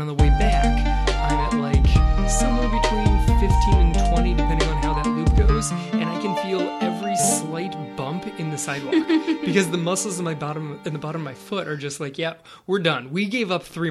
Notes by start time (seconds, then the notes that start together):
0.19 G1 D3 D4 A#4 G5, kick, closed hi-hat
0.41 G3 F5, closed hi-hat
0.52 closed hi-hat
0.63 A#3 G5, closed hi-hat
0.85 D4 A5
1.07 D5 F5, snare, closed hi-hat
1.19 A#5
1.29 D4, closed hi-hat
1.40 C6
1.51 A#3 D6, closed hi-hat
1.74 G1, kick, closed hi-hat
1.85 G1, kick
1.95 D#1 D#3 D#4 D#5 D#6, kick, closed hi-hat
2.18 G3 D6
2.40 A#3, closed hi-hat
2.51 C6
2.62 D#4
2.73 A#5
2.84 D#5 G5, snare, closed hi-hat
3.06 D#1 D#4 A5, kick, closed hi-hat
3.28 D#1 A#3 F5 A#5, kick, closed hi-hat
3.50 D#1 G5 A#5, kick, open hi-hat
3.72 G1 D3 D4 G5, kick, closed hi-hat
3.94 G3 F5, closed hi-hat
4.05 closed hi-hat
4.16 A#3 G5, closed hi-hat
4.38 D4 A5
4.60 D5, snare, closed hi-hat
4.71 A#5
4.82 D4, closed hi-hat
4.94 C6
5.04 A#3 D6, closed hi-hat
5.27 G1, kick, closed hi-hat
5.38 G1, kick
5.49 D3 D4 A4 F5 D#6
5.71 F3 D6
5.93 A3
6.04 C6
6.15 D4
6.26 A5
6.37 D5
6.59 D4
6.81 A3 G5
7.03 F5
7.19 D3
7.23 G3 D4 A#4 G5
7.27 A#3
7.31 D4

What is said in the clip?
on the way back, I'm at like somewhere between 15 and 20, depending on how that loop goes, and I can feel every slight bump in the sidewalk because the muscles in my bottom in the bottom of my foot are just like, yeah, we're done. We gave up three